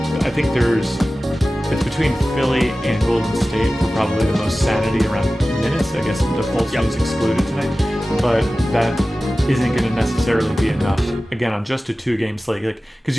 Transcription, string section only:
Already playing: C#4 G4 A#4
0.22 C#4 G4 A#4
1.42 C#4 D#4 G#4
1.64 C#4 F#4 A#4
2.22 D#4 F#4 B4
2.61 F#4 C#5
3.02 C#4 F4 A#4
3.41 C#4 F4 A#4
4.05 C#5
4.22 G#4 D#5
4.62 F4 A#4 C#5
5.01 F4 A#4 C#5
5.41 G#4 B4 D#5
5.81 F#4 A#4 C#5
6.20 D#4 G#4 B4
6.42 F#4 G#4 C#5
7.00 G4 A#4 C#5
7.79 C4 D#4 G#4
8.02 D#4 F#4 A#4
8.42 F#4
8.59 C4 D#4 G#4
8.99 F#4
9.22 F4
9.39 B3 F#4

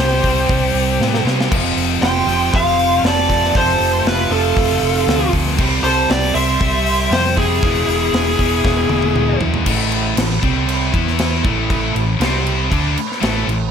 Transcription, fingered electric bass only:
0.00 C2
0.24 C2
0.49 C2
0.74 C2
0.99 A2
1.25 C3
1.51 F1
1.76 F1
2.01 F1
2.26 F1
2.54 F1
3.03 F1
3.55 F1
3.80 F1
4.05 F1
4.30 F1
4.57 F1
4.81 F1
5.07 D2
5.33 D2
5.59 C2
5.83 C2
6.09 C2
6.35 C2
6.61 C2
7.11 F2
7.63 E1
7.87 E1
8.13 E1
8.39 E1
8.65 E1
8.89 E1
9.14 D2
9.41 E2
9.66 A1
10.17 A1
10.43 C2
10.94 E2
11.45 A1
11.95 A1
12.20 C2
12.72 D2
13.22 A1
13.47 A1

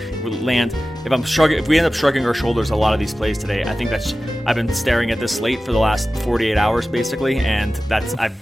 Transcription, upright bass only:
0.11 G2
0.73 D#2
1.36 A#1
1.57 G#1
1.76 D#2
2.40 C#2
3.01 G#1
3.22 G#1
3.42 G#1
4.05 A#1
4.68 F2
4.89 F2
5.09 F2
5.72 A1
6.34 E2
6.55 E2
6.75 E2
7.38 C#2
8.00 G#1

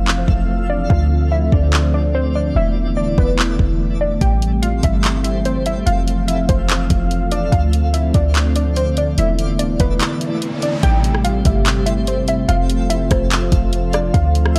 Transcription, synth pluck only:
0.70 D5
0.90 F5
1.32 E5
1.52 D5
1.94 D5
2.15 C5
2.35 D5
2.56 E5
2.97 D5
3.18 B4
4.01 D5
4.21 G5
4.62 F5
4.84 E5
5.24 E5
5.45 C5
5.66 E5
5.86 F5
6.28 E5
6.49 C5
7.32 D5
7.52 F5
7.94 E5
8.15 D5
8.56 D5
8.77 C5
8.98 D5
9.19 E5
9.59 D5
9.80 B4
10.63 D5
10.83 G5
11.24 F5
11.46 E5
11.86 E5
12.08 C5
12.28 E5
12.49 F5
12.90 E5
13.11 C5
13.94 D5
14.14 F5

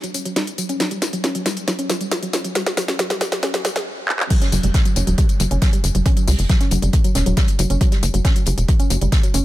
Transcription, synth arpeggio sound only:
0.03 F#3
0.14 C#4
0.25 F#3
0.36 G3
0.58 F#3
0.69 C#4
0.80 F#3
0.91 G3
1.13 F#3
1.24 C#4
1.35 F#3
1.46 G3
1.68 F#3
1.79 C#4
1.90 F#3
2.01 G3
2.23 F#3
2.33 C#4
2.44 F#3
2.55 G3
2.77 F#3
2.88 C#4
2.99 F#3
3.10 G3
3.32 F#3
3.43 C#4
3.54 F#3
3.65 G3
4.30 F#3
4.42 C#4
4.52 F#3
4.63 G3
4.85 F#3
4.96 C#4
5.07 F#3
5.18 G3
5.40 F#3
5.51 C#4
5.62 F#3
5.73 G3
5.95 F#3
6.06 C#4
6.17 F#3
6.28 G3
6.49 F#3
6.61 C#4
6.71 F#3
6.82 G3
7.04 F#3
7.15 C#4
7.26 F#3
7.37 G3
7.59 F#3
7.70 C#4
7.81 F#3
7.92 G3
8.14 F#3
8.25 C#4
8.36 F#3
8.47 G3
8.68 F#3
8.80 C#4
8.90 F#3
9.01 G3
9.23 F#3
9.34 C#4

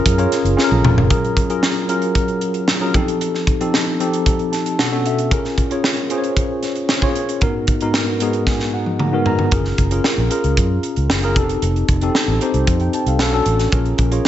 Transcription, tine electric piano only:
Already playing: C#4 F4 G#4 A#4
0.18 C#4 F4 G#4 C#5
0.57 C#4 F4 G#4 A4
0.64 A#4
1.09 F#3 C#4 F4 G#4 A#4
1.49 F#3 C#4 F4 G#4 A#4
1.88 F#3 C#4 F4 G#4 A#4
2.80 F#3 C#4 F4 G#4 A#4
2.94 F3 C4 D#4 G4 A4
3.60 F3 C4 D#4 G4 A4
3.99 F3 C4 D#4 G4 A4
4.52 A5
4.78 B2 C#4 D4 F#4 A4 F#5
4.92 B2 C#4 D4 F#4 A4
5.07 E5
5.31 C#4 F4 G#4 A#4
5.70 C#4 F4 G#4 C#5
6.11 C#4 F4 G#4 C5
6.18 C#5
7.02 C#4 F4 G#4 C#5
7.42 G#2 B3 D#4 F#4 A#4
7.81 G#2 B3 D#4 F#4 A#4
8.21 G#2 B3 D#4 F#4 G#4 D#5
8.48 G#5
8.74 F#5
9.00 A#5
9.12 G#2 B3 D#4 F#4 A#4
9.27 A#5
9.52 C#4 F4 G#4 A#4
9.91 C#4 F4 G#4 A#4
10.30 C#4 F4 G#4 A#4
11.23 C#4 F4 G#4 A#4
11.36 C4 D#4 G4 A4
12.02 C4 D#4 G4 A4
12.41 C4 D#4 G4 C5
12.81 G5
12.94 C5 A5
13.08 A4 F5
13.20 C#4 D4 F#4 A4
13.33 C#4 D4 F#4 A4
13.72 C#4 F4 G#4 A#4
14.11 C#4 F4 G#4 C#5

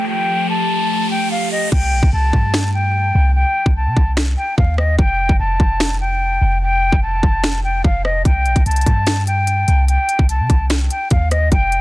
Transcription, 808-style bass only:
1.72 C2
1.92 A#1
2.03 C2
2.13 C2
2.33 G2
3.15 C2
3.66 C2
3.86 C3
3.97 C2
4.58 D#2
4.99 F1
5.29 F1
5.39 F1
5.60 F1
6.41 F1
6.92 F1
7.23 F1
7.84 F1
8.25 C2
8.46 A#1
8.56 C2
8.66 C2
8.86 G2
9.68 C2
10.19 C2
10.39 C3
10.50 C2
11.11 D#2
11.52 F1

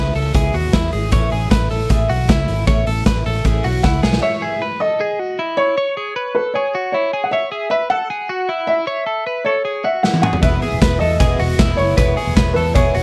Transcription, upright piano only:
3.83 F#5
4.22 E5
4.80 D#5
5.57 C#5
6.35 B4
6.54 C#5
6.92 C#5
7.24 F#5
7.31 E5
7.70 E5
7.90 F#5
8.67 E5
9.45 C#5
9.84 E5
10.03 F#5
10.22 F#5
10.41 E5
10.99 D#5
11.77 C#5
12.54 B4
12.74 C#5

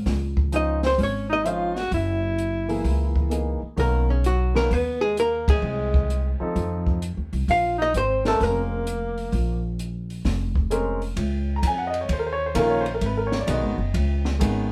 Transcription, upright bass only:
0.06 C#2
0.98 G#1
1.91 F#1
2.84 C#2
3.62 muted upright bass stroke
3.77 B1
4.71 D#2
5.62 C2
6.40 muted upright bass stroke
6.56 F2
7.17 D#2
7.33 C2
7.48 A#1
7.94 G#1
8.40 F1
9.32 A#1
10.25 F1
11.16 C#2
11.63 F2
12.09 D#2
12.55 A#1
13.01 G#1
13.47 B1
13.63 G#1
13.78 F#1
13.94 C#2
14.40 G#1

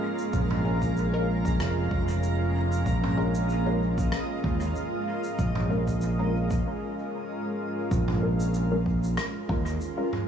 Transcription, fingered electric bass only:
0.33 A#1
1.60 F1
1.91 F1
2.86 A#1
4.44 D#2
5.39 A#1
7.91 A#1
9.49 D#2

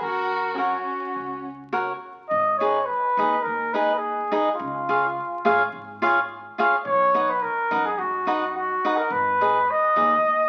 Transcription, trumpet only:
0.01 A#4
0.56 F#4
2.29 D#5
2.58 C#5
2.85 B4
3.42 A#4
3.73 B4
3.98 G#4
4.55 F4
6.85 C#5
7.30 B4
7.42 A#4
7.86 G#4
7.98 F#4
8.57 F#4
8.97 A#4
9.12 B4
9.70 D#5

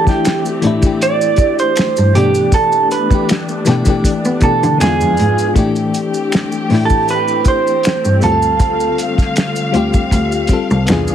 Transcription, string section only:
Already playing: A3 C4 G4
2.14 A3 B3 D4
4.80 E3 F4 G#4
5.56 A3 C4 G4
8.21 D3 F5
10.88 E3 D4 G#4

